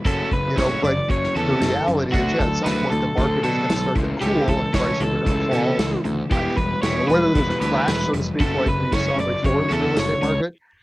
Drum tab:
HH |x-x-x-x-x-x-x-x-|x-x-x-x-x-x-x-x-|x-x-x-x-x-x-x-x-|x-x-x-x-x-x-x-x-|
TB |----x-------x---|----x-------x---|----x-------x---|----x-------x---|
SD |----o----o--o---|----o-------o---|----o-------o---|----o----o--o---|
BD |o-o-o---o-------|o-o-----o-----o-|--o-o---o-------|o-o-----o-------|

HH |x-x-x-x-x-x-x-x-|
TB |----x-------x---|
SD |----o-------o---|
BD |o-o-o---o-------|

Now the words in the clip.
you know, but the reality is, yeah, at some point the market is going to start to cool and prices are going to fall. I, you know, whether there's a crash, so to speak, like we saw before in the real estate market,